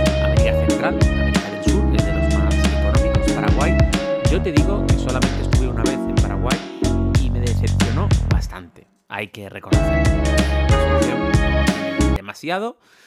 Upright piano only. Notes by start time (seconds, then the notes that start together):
Already playing: D#3 E3 G#3 C#4
0.68 E3 G#3 C#4 D#4
1.65 E3 G#3 C#4 D#4
1.98 D#3 E3 G#3 C#4
3.26 D#3 E3 G#3 C#4
4.56 F#3 A#3 C#4 E4
5.84 F#3 A#3 C#4 E4
6.82 F#3 A#3 C#4 E4
9.71 D#3 E3 G#3 C#4
11.00 E3 G#3 C#4 D#4
11.98 E3 G#3 C#4 D#4